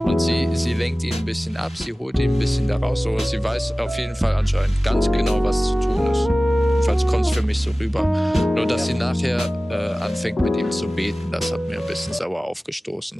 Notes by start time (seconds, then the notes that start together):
Already playing: E4 A#4
0.04 E2 F#3 B3 E4, brush sweep
0.10 G#4
1.11 brush sweep, snare, hi-hat pedal
1.80 muted upright bass stroke, snare
2.14 B1 C#3 F#4 G#4, brush sweep
2.83 B4
3.18 C#5, brush sweep, snare, hi-hat pedal
3.52 D5
3.86 E5
4.21 F#1, brush sweep
4.90 F#3 A#3 D#4 F4
4.95 G#4
5.26 F#4, brush sweep, snare, hi-hat pedal
5.96 C#2 C4 G#4 A#4 F5
6.25 A#4, brush sweep
6.30 C#2
6.89 F4
6.93 F#4
7.24 D#4 F4
7.32 brush sweep, snare, hi-hat pedal
7.98 D#4
8.04 F#2
8.34 F2 F3 A#3 D#4, brush sweep, snare
8.39 G#4
9.38 D#5, brush sweep, snare, hi-hat pedal
9.71 D5
10.04 C5
10.37 E2 F#3 B3, brush sweep
10.41 E4 G#4
11.41 B4, brush sweep, snare, hi-hat pedal
11.77 C#5
12.11 D5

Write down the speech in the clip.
Und sie, sie lenkt ihn ein bisschen ab, sie holt ihn ein bisschen da raus, aber sie weiß auf jeden Fall anscheinend ganz genau, was zu tun ist. Jedenfalls kommt es für mich so rüber. Nur, dass ja. sie nachher äh, anfängt, mit ihm zu beten, das hat mir ein bisschen sauer aufgestoßen.